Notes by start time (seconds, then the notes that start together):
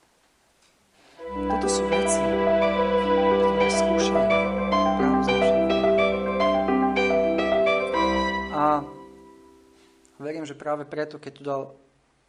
1.21 C2 E4 B4
1.35 D4
1.50 G5
1.63 G4
1.91 G4 B4 G5
2.05 E5
2.20 E4
2.33 G4
2.47 E5
2.61 B4 D5 D6
2.75 C5
3.04 D4
3.17 G5
3.31 G4
3.60 G4 B4 G5
3.73 E5
3.87 E4
4.01 G4
4.15 E5
4.29 B4 D5 D6
4.44 C5
4.58 C5
4.72 D4 E5 C6
4.85 G5
4.99 C4 G4
5.14 G5
5.27 G4 B4 G5
5.42 B4 E5
5.55 E4
5.70 G4 E5
5.83 G4 E5
5.98 B4 D5 D6
6.12 C5
6.26 C5
6.40 D4 E5 C6
6.54 G5
6.68 C4 G4
6.82 G5
6.95 G4 B4 G5
7.09 B4 E5
7.24 E4
7.38 G4 E5
7.52 G4 E5
7.66 B4 D5 D6
7.80 C5
7.94 C2 E4 C5 B5